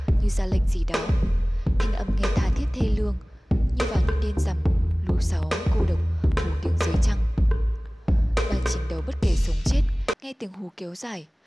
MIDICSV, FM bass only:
0, 0, Header, 1, 2, 480
1, 0, Start_track
1, 0, Tempo, 571429
1, 70, Time_signature, 4, 2, 24, 8
1, 8513, End_track
2, 0, Start_track
2, 0, Title_t, "FM bass"
2, 0, Program_c, 0, 39
2, 69, Note_on_c, 0, 28, 106
2, 383, Note_off_c, 0, 28, 0
2, 437, Note_on_c, 0, 28, 90
2, 738, Note_off_c, 0, 28, 0
2, 1030, Note_on_c, 0, 28, 100
2, 1343, Note_off_c, 0, 28, 0
2, 1398, Note_on_c, 0, 30, 87
2, 1699, Note_off_c, 0, 30, 0
2, 1749, Note_on_c, 0, 31, 95
2, 1954, Note_off_c, 0, 31, 0
2, 1990, Note_on_c, 0, 35, 107
2, 2303, Note_off_c, 0, 35, 0
2, 2357, Note_on_c, 0, 35, 98
2, 2658, Note_off_c, 0, 35, 0
2, 2949, Note_on_c, 0, 35, 101
2, 3263, Note_off_c, 0, 35, 0
2, 3320, Note_on_c, 0, 37, 88
2, 3620, Note_off_c, 0, 37, 0
2, 3671, Note_on_c, 0, 38, 97
2, 3875, Note_off_c, 0, 38, 0
2, 3910, Note_on_c, 0, 40, 98
2, 4223, Note_off_c, 0, 40, 0
2, 4277, Note_on_c, 0, 40, 103
2, 4578, Note_off_c, 0, 40, 0
2, 4869, Note_on_c, 0, 40, 105
2, 5183, Note_off_c, 0, 40, 0
2, 5240, Note_on_c, 0, 38, 94
2, 5540, Note_off_c, 0, 38, 0
2, 5589, Note_on_c, 0, 40, 92
2, 5794, Note_off_c, 0, 40, 0
2, 5831, Note_on_c, 0, 33, 108
2, 6144, Note_off_c, 0, 33, 0
2, 6197, Note_on_c, 0, 33, 85
2, 6498, Note_off_c, 0, 33, 0
2, 6789, Note_on_c, 0, 33, 109
2, 7103, Note_off_c, 0, 33, 0
2, 7157, Note_on_c, 0, 35, 94
2, 7508, Note_on_c, 0, 37, 81
2, 7520, Note_off_c, 0, 35, 0
2, 7713, Note_off_c, 0, 37, 0
2, 7750, Note_on_c, 0, 28, 104
2, 8063, Note_off_c, 0, 28, 0
2, 8116, Note_on_c, 0, 30, 89
2, 8418, Note_off_c, 0, 30, 0
2, 8513, End_track
0, 0, End_of_file